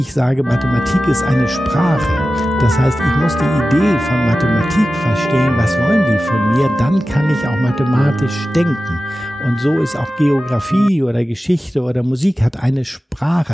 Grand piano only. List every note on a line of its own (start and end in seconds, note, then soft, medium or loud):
0.00 0.41 F1 soft
0.00 0.39 F2 medium
0.00 0.40 F3 soft
0.00 0.40 A3 soft
0.00 0.41 D#4 soft
0.00 0.41 G4 soft
0.46 2.13 C2 medium
0.69 1.02 A#3 medium
0.90 1.24 G4 medium
1.11 1.45 A#3 medium
1.32 1.53 C4 soft
1.53 1.87 A#3 soft
1.74 2.08 D#3 medium
1.95 2.16 D3 soft
2.17 2.97 D2 medium
2.38 2.70 A3 medium
2.58 2.91 G4 medium
2.80 3.00 A3 medium
2.99 5.43 D#2 medium
3.19 3.52 D4 medium
3.40 3.72 G4 medium
3.60 3.92 D4 medium
3.79 3.99 D#4 soft
4.01 4.32 D4 medium
4.20 4.52 F3 medium
4.40 4.61 D#3 soft
4.60 4.94 D4 medium
4.82 5.17 F3 medium
5.03 5.38 D4 medium
5.25 5.47 G4 medium
5.45 7.93 F2 medium
5.66 5.99 C4 medium
5.87 6.20 G#4 medium
6.06 6.40 C4 soft
6.26 6.48 D4 soft
6.47 6.81 C4 soft
6.67 7.01 G#3 soft
6.88 7.10 G3 soft
7.09 7.44 C4 soft
7.30 7.65 G#3 soft
7.53 7.89 C4 soft
7.75 7.96 G#4 soft
7.93 10.64 G#2 soft
7.93 10.64 G#3 soft
7.93 10.64 C4 soft
7.93 10.65 D#4 soft
7.97 10.66 G#4 soft
10.70 10.88 C3 soft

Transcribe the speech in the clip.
ich sage, Mathematik ist eine Sprache. Das heißt, ich muss die Idee von Mathematik verstehen, was wollen die von mir, dann kann ich auch mathematisch denken. Und so ist auch Geografie oder Geschichte oder Musik hat eine Sprache.